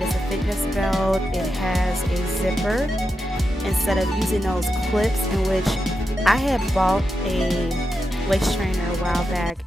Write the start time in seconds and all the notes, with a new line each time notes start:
0.01 A5
0.10 E1 B3 D4 E4 F#4 G#4 D5 F#5, kick, closed hi-hat, ride
0.31 closed hi-hat
0.40 E1 B3 D4 E4 F#4 G#4 D5, kick
0.44 G#4
0.52 closed hi-hat
0.72 E1 B3 D4 E4 G#4 D5, closed hi-hat
0.83 E5
0.93 E5, snare, closed hi-hat
1.13 F#5, closed hi-hat
1.34 closed hi-hat
1.45 closed hi-hat
1.54 B3 D4 F#4 G#4, closed hi-hat
1.74 F#1 A3 C#4 E4 F#4 G#4 C#5 F#5, kick, closed hi-hat, ride
1.86 F#5
1.96 closed hi-hat
2.04 F#1 A3 C#4 E4 F#4 G#4 C#5, kick
2.16 closed hi-hat
2.37 F#1 A3 E4 F#4 G#4 C#5, closed hi-hat
2.47 F#5
2.57 F#5, snare, closed hi-hat
2.78 closed hi-hat
2.88 E5
2.98 F#5, closed hi-hat
3.09 kick, closed hi-hat
3.18 A3 C#4 E4 G#4 F#5, closed hi-hat
3.30 F#5
3.38 B1 A3 B3 C#4 D4 F#4 A4 D5, kick, closed hi-hat, ride
3.60 closed hi-hat
3.69 B1 A3 B3 D4 F#4 A4 D5 A5, kick
3.81 closed hi-hat
3.91 B5
4.01 B1 B3 D4 F#4 A4 D5 B5, closed hi-hat
4.12 A5
4.22 A5, snare, closed hi-hat
4.42 closed hi-hat
4.53 B1 B3 D4 F#4 A4 C#5
4.63 F#5, closed hi-hat
4.73 closed hi-hat
4.82 A3 C#4 D4 F#4, closed hi-hat
5.03 F#1 A3 C#4 E4 F#4 G#4 C#5 F#5, kick, closed hi-hat, ride
5.14 F#5
5.24 closed hi-hat
5.33 F#1 A3 C#4 E4 F#4 G#4 C#5, kick
5.37 G#4
5.45 closed hi-hat
5.65 F#1 A3 E4 F#4 G#4 C#5, closed hi-hat
5.76 F#5
5.86 F#5, snare, closed hi-hat
6.07 closed hi-hat
6.17 E5
6.27 F#5, closed hi-hat
6.38 kick, closed hi-hat
6.47 A3 C#4 E4 G#4, closed hi-hat
6.58 A5
6.67 E1 B3 D4 E4 F#4 G#4 D5 F#5, kick, closed hi-hat, ride
6.89 closed hi-hat
6.97 E1 B3 D4 E4 F#4 G#4 D5, kick
7.01 G#4
7.09 closed hi-hat
7.30 E1 B3 D4 E4 G#4 D5, closed hi-hat
7.41 E5
7.50 E5, snare, closed hi-hat
7.71 F#5, closed hi-hat
7.92 closed hi-hat
8.02 closed hi-hat
8.11 B3 D4 F#4 G#4, closed hi-hat
8.32 F#1 A3 C#4 E4 F#4 G#4 C#5 F#5, kick, closed hi-hat, ride
8.43 F#5
8.53 closed hi-hat
8.62 F#1 A3 C#4 E4 F#4 G#4 C#5, kick
8.66 G#4
8.74 closed hi-hat
8.94 F#1 A3 E4 F#4 G#4 C#5, closed hi-hat
9.05 F#5
9.15 F#5, snare, closed hi-hat
9.35 closed hi-hat
9.46 E5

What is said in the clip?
it's a fitness belt. It has a zipper instead of using those clips in which I had bought a waist trainer a while back